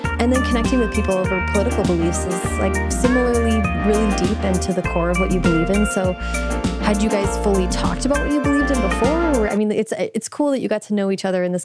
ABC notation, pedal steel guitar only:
X:1
M:4/4
L:1/16
Q:"Swing 16ths" 1/4=100
K:Bb
V:1 name="Pedal steel guitar"
B2 d2 c4 B4 z4 | G2 B2 d4 e4 z4 | c2 d2 f2 f8 z2 | z6 c2 d3 e f3 z |]